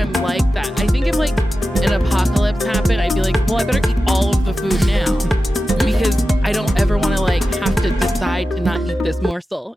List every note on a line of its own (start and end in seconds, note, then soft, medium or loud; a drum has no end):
0.00 0.11 G1 loud
0.00 0.35 D#3 medium
0.00 0.35 A#3 medium
0.00 0.35 G4 medium
0.00 0.13 D5 medium
0.00 high conga loud
0.14 0.22 C4 loud
0.14 0.45 F5 medium
0.14 cross-stick medium
0.14 djembe slap medium
0.14 djembe tone loud
0.14 cabasa medium
0.28 high conga loud
0.28 cabasa medium
0.39 0.48 F1 medium
0.39 4.29 C3 medium
0.39 4.29 G#3 medium
0.39 0.52 C4 loud
0.39 4.29 F4 medium
0.39 kick loud
0.39 closed hi-hat soft
0.39 cabasa soft
0.54 djembe tone medium
0.64 0.76 G4 medium
0.64 closed hi-hat soft
0.64 cabasa medium
0.77 1.07 F1 medium
0.77 closed hi-hat soft
0.77 djembe slap medium
0.77 low conga medium
0.77 cabasa medium
0.88 1.01 F4 medium
0.88 kick loud
0.88 closed hi-hat soft
0.88 cabasa soft
1.02 1.22 C5 medium
1.13 1.44 F1 medium
1.13 1.20 D#4 loud
1.13 closed hi-hat soft
1.13 high conga medium
1.13 cabasa medium
1.27 closed hi-hat soft
1.27 cabasa medium
1.37 1.45 G4 medium
1.37 kick loud
1.37 cross-stick medium
1.37 cabasa soft
1.51 1.59 F1 medium
1.51 closed hi-hat medium
1.62 1.74 G4 medium
1.62 closed hi-hat soft
1.62 djembe tone medium
1.62 high conga medium
1.62 cabasa medium
1.75 1.91 F1 medium
1.75 1.83 C5 medium
1.75 closed hi-hat soft
1.75 djembe tone medium
1.75 low conga medium
1.75 cabasa medium
1.87 2.00 F4 medium
1.87 1.96 C5 medium
1.87 kick loud
1.87 cross-stick medium
1.87 closed hi-hat medium
1.87 djembe slap loud
1.87 cabasa soft
2.00 2.30 C2 medium
2.00 djembe tone medium
2.00 high conga medium
2.11 2.19 C4 loud
2.11 closed hi-hat soft
2.11 cabasa medium
2.19 closed hi-hat soft
2.25 closed hi-hat soft
2.25 high conga medium
2.25 cabasa medium
2.36 2.45 F1 loud
2.36 2.48 C4 loud
2.36 kick loud
2.36 closed hi-hat medium
2.36 cabasa soft
2.60 2.73 G4 medium
2.60 2.96 C5 medium
2.60 closed hi-hat soft
2.60 cabasa medium
2.74 3.04 F1 medium
2.74 closed hi-hat soft
2.74 djembe slap medium
2.74 low conga medium
2.74 cabasa medium
2.85 2.98 F4 medium
2.85 kick loud
2.85 closed hi-hat medium
2.85 cabasa soft
2.98 3.19 F5 medium
3.10 3.41 F1 medium
3.10 3.17 D#4 loud
3.10 closed hi-hat soft
3.10 high conga medium
3.10 cabasa medium
3.24 closed hi-hat soft
3.24 cabasa soft
3.34 3.42 G4 medium
3.34 kick loud
3.34 cross-stick medium
3.34 high conga medium
3.34 djembe tone medium
3.34 cabasa soft
3.48 3.55 F1 medium
3.48 closed hi-hat medium
3.48 high conga loud
3.59 3.71 G4 medium
3.59 3.97 D#5 medium
3.59 closed hi-hat soft
3.59 djembe tone medium
3.59 high conga medium
3.59 cabasa medium
3.72 3.88 F1 loud
3.72 closed hi-hat soft
3.72 djembe tone medium
3.72 low conga medium
3.72 cabasa soft
3.83 3.97 F4 medium
3.83 kick loud
3.83 cross-stick medium
3.83 closed hi-hat medium
3.83 cabasa soft
3.97 4.27 C2 medium
3.97 high conga loud
4.08 4.15 C4 loud
4.08 closed hi-hat soft
4.08 djembe slap medium
4.08 djembe tone medium
4.08 cabasa medium
4.15 closed hi-hat medium
4.21 closed hi-hat soft
4.21 high conga loud
4.21 cabasa soft
4.33 4.42 D#1 loud
4.33 8.22 D#3 medium
4.33 6.27 A#3 medium
4.33 4.45 C4 loud
4.33 8.22 G4 medium
4.33 kick loud
4.33 closed hi-hat medium
4.33 cabasa soft
4.47 djembe tone medium
4.57 4.70 G4 medium
4.57 closed hi-hat soft
4.57 cabasa medium
4.71 5.01 D#1 medium
4.71 closed hi-hat soft
4.71 djembe slap medium
4.71 low conga medium
4.71 cabasa soft
4.82 4.95 F4 medium
4.82 kick loud
4.82 closed hi-hat medium
4.82 cabasa soft
4.95 5.16 C5 medium
5.06 5.37 D#1 medium
5.06 5.14 D#4 loud
5.06 closed hi-hat soft
5.06 high conga medium
5.06 cabasa medium
5.20 closed hi-hat soft
5.20 cabasa medium
5.31 5.38 G4 medium
5.31 kick loud
5.31 cross-stick medium
5.31 cabasa soft
5.45 5.52 D#1 medium
5.45 closed hi-hat medium
5.55 5.68 G4 medium
5.55 closed hi-hat soft
5.55 high conga medium
5.55 djembe tone medium
5.55 cabasa medium
5.68 5.84 D#1 medium
5.68 5.76 C5 medium
5.68 closed hi-hat soft
5.68 djembe tone medium
5.68 low conga medium
5.68 cabasa medium
5.80 5.93 F4 medium
5.80 5.89 C5 medium
5.80 kick loud
5.80 cross-stick medium
5.80 closed hi-hat medium
5.80 djembe slap loud
5.80 cabasa soft
5.93 6.23 A#1 loud
5.93 6.14 D#5 medium
5.93 high conga medium
5.93 djembe tone medium
6.04 6.12 C4 loud
6.04 closed hi-hat soft
6.04 cabasa medium
6.12 closed hi-hat medium
6.18 closed hi-hat soft
6.18 high conga loud
6.18 cabasa soft
6.29 6.38 D#1 loud
6.29 8.24 C4 medium
6.29 6.42 C4 loud
6.29 6.68 D#5 medium
6.29 kick loud
6.29 closed hi-hat medium
6.29 cabasa soft
6.54 6.66 G4 medium
6.54 closed hi-hat soft
6.54 cabasa medium
6.67 6.97 D#1 medium
6.67 kick medium
6.67 closed hi-hat soft
6.67 djembe slap medium
6.67 low conga medium
6.67 cabasa medium
6.78 6.92 F4 medium
6.78 kick loud
6.78 closed hi-hat medium
6.78 cabasa soft
7.02 7.34 D#1 medium
7.02 7.10 D#4 loud
7.02 closed hi-hat soft
7.02 high conga medium
7.02 cabasa medium
7.17 closed hi-hat soft
7.17 cabasa soft
7.28 7.35 G4 medium
7.28 kick loud
7.28 cross-stick medium
7.28 djembe tone medium
7.28 high conga medium
7.28 cabasa soft
7.41 7.49 D#1 medium
7.41 closed hi-hat medium
7.41 djembe slap medium
7.41 high conga loud
7.51 7.65 G4 medium
7.51 7.99 D#5 medium
7.51 closed hi-hat soft
7.51 high conga medium
7.51 djembe tone medium
7.51 cabasa loud
7.66 7.81 D#1 medium
7.66 closed hi-hat soft
7.66 djembe tone medium
7.66 low conga loud
7.66 cabasa soft
7.77 7.90 F4 medium
7.77 kick loud
7.77 cross-stick medium
7.77 closed hi-hat medium
7.77 cabasa soft
7.90 8.20 D#1 medium
7.90 high conga loud
8.01 8.09 C4 loud
8.01 8.26 F5 medium
8.01 cross-stick medium
8.01 closed hi-hat soft
8.01 djembe slap medium
8.01 djembe tone medium
8.01 low conga medium
8.01 cabasa medium
8.08 closed hi-hat medium
8.15 closed hi-hat soft
8.15 high conga loud
8.15 cabasa soft
8.26 9.31 C2 medium
8.26 9.31 C4 medium
8.26 8.39 C4 medium
8.26 9.31 D#4 medium
8.26 9.31 G4 medium
8.26 9.31 C5 medium
8.26 9.31 D#5 medium
8.51 8.63 G4 medium
8.51 open hi-hat medium
8.65 closed hi-hat soft
8.65 low conga medium
8.75 8.88 F4 medium
8.75 closed hi-hat soft
8.89 9.09 C5 medium
9.00 9.07 D#4 medium
9.00 high conga medium
9.14 closed hi-hat soft
9.24 9.31 G4 medium
9.24 cross-stick medium